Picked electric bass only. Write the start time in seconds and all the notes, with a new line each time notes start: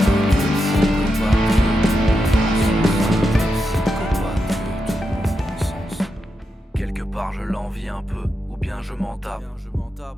0.08 G2
0.32 D2
1.33 A2
1.58 E2
2.08 A2
2.34 A2
2.83 G2
3.09 A2
3.35 A2
4.12 F#2
4.37 F#2
5.39 E2
6.17 A2
6.42 A2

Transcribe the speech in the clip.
Un vrai psychopathe que tout le monde encense. Un vrai psychopathe que tout le monde encense. Quelque part je l'envie un peu, ou bien je m'en tape.